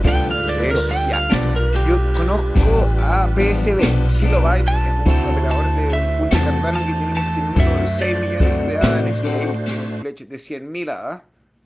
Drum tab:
RD |xxxxxxxxxxxx|xxxxxxxxxxxx|
SD |---o--o--o--|---o-----o-o|
BD |o-----o-----|o-----o-o---|